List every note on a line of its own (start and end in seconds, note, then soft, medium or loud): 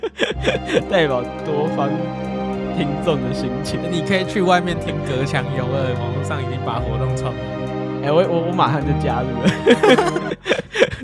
0.36 1.42 C2 soft
0.36 4.65 C2 soft
0.36 2.55 C3 soft
0.36 6.74 G3 soft
0.36 0.63 G3 soft
0.36 4.65 D#4 soft
0.36 4.66 C5 soft
0.36 0.87 F5 medium
0.65 2.82 C4 soft
0.65 0.92 C4 soft
0.92 2.27 G3 soft
0.92 1.19 D#4 soft
0.92 1.47 G5 soft
1.19 1.72 D#4 soft
1.19 1.46 G4 soft
1.46 1.74 D#4 soft
1.46 1.99 C5 soft
1.46 2.01 G#5 soft
1.74 2.01 C4 soft
1.74 3.36 D#4 soft
2.01 2.29 G3 soft
2.01 3.62 C5 soft
2.01 2.56 G5 soft
2.28 3.09 G3 soft
2.28 2.56 C4 soft
2.56 4.74 C3 soft
2.56 2.81 D#4 soft
2.56 3.10 F5 soft
2.82 4.74 C4 soft
2.82 3.10 G4 soft
3.09 4.41 G3 soft
3.09 3.37 D#4 soft
3.09 4.69 D#5 soft
3.36 3.63 C4 soft
3.36 3.89 D#4 soft
3.63 3.90 G3 soft
3.63 4.14 C5 soft
3.89 4.16 C4 soft
3.89 4.74 D#4 soft
4.16 4.43 D#4 soft
4.16 4.73 C5 soft
4.41 5.20 G3 soft
4.41 4.69 G4 soft
4.68 5.71 G1 soft
4.68 6.82 G2 soft
4.68 6.75 G2 soft
4.68 4.93 B3 soft
4.68 6.74 F4 soft
4.68 6.78 B4 soft
4.68 5.73 D5 soft
4.95 6.82 D3 soft
4.95 5.22 D4 soft
5.22 6.51 G3 soft
5.22 5.49 F4 soft
5.48 5.99 F4 soft
5.48 5.76 G4 soft
5.74 6.02 F4 soft
5.74 6.25 B4 soft
5.74 6.27 D#5 soft
6.00 6.29 D4 soft
6.00 6.82 F4 soft
6.26 6.54 B3 soft
6.26 6.82 B4 soft
6.26 6.78 F5 soft
6.52 7.28 G3 soft
6.52 6.79 D4 soft
6.78 7.76 C2 soft
6.78 8.87 C3 soft
6.78 8.79 C3 soft
6.78 10.30 G3 soft
6.78 7.02 G3 soft
6.78 10.30 D#4 soft
6.78 8.83 C5 soft
6.78 8.32 D#5 soft
7.03 8.87 C4 soft
7.03 7.29 C4 soft
7.29 8.56 G3 soft
7.29 7.54 D#4 soft
7.54 8.04 D#4 soft
7.54 7.81 G4 soft
7.80 8.06 D#4 soft
7.80 8.31 C5 soft
8.06 8.32 C4 soft
8.06 9.32 D#4 soft
8.32 8.59 G3 soft
8.32 8.87 C5 soft
8.57 9.07 G3 soft
8.57 8.84 C4 soft
8.83 9.82 D#2 soft
8.83 10.30 D#3 soft
8.83 9.08 G3 soft
8.83 10.30 A#4 soft
8.83 9.31 G5 soft
9.08 10.30 G3 soft
9.08 9.35 A#3 soft
9.34 10.30 D#4 soft
9.34 9.61 D#4 soft
9.34 9.86 A#5 medium
9.59 9.86 G4 soft
9.59 10.11 A#4 soft
9.85 10.12 D#4 soft
9.85 10.30 G4 soft
9.85 10.30 C6 soft
10.10 10.30 A#3 soft
10.10 10.30 A#4 soft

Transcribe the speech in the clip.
代表多方。听众的心情，你可以去外面听隔墙有耳，网络上已经把活动创好了。哎、欸，我我我马上就加入了，